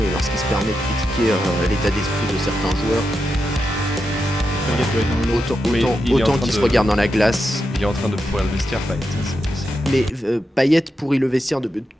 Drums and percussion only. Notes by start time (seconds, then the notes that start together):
0.20 kick
0.40 open hi-hat
0.61 snare, open hi-hat
0.83 open hi-hat
1.03 kick, open hi-hat
1.24 open hi-hat
1.45 snare
1.66 kick, open hi-hat
1.87 kick, open hi-hat
2.08 open hi-hat
2.29 snare, open hi-hat
2.50 open hi-hat
2.71 kick
2.93 open hi-hat
3.13 snare, open hi-hat
3.34 kick, open hi-hat
3.56 kick, open hi-hat
3.77 open hi-hat
3.97 snare, open hi-hat
4.19 open hi-hat
4.40 kick, open hi-hat
4.61 open hi-hat
4.82 snare
5.02 mid tom
5.12 floor tom
5.23 kick, open hi-hat
5.45 open hi-hat
5.65 snare, open hi-hat
5.86 open hi-hat
6.06 kick, open hi-hat
6.28 open hi-hat
6.49 snare
6.70 kick, open hi-hat
6.91 kick, open hi-hat
7.13 open hi-hat
7.34 snare, open hi-hat
7.56 open hi-hat
7.76 kick, open hi-hat
7.97 open hi-hat
8.18 snare, open hi-hat
8.39 kick, open hi-hat
8.60 kick, open hi-hat
8.81 open hi-hat
9.02 snare, open hi-hat
9.22 open hi-hat
9.43 kick, open hi-hat
9.65 open hi-hat
9.86 snare, open hi-hat
10.07 open hi-hat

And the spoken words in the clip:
Et lorsqu'il se permet de critiquer euh, l'état d'esprit de certains joueurs, Payet voilà. doit être dans l'eau. autant, qu'il se de- regarde dans la glace. Il est en train de pourrir le vestiaire, Payet. hein, Mm. Mais euh, Payet pourrit le vestiaire de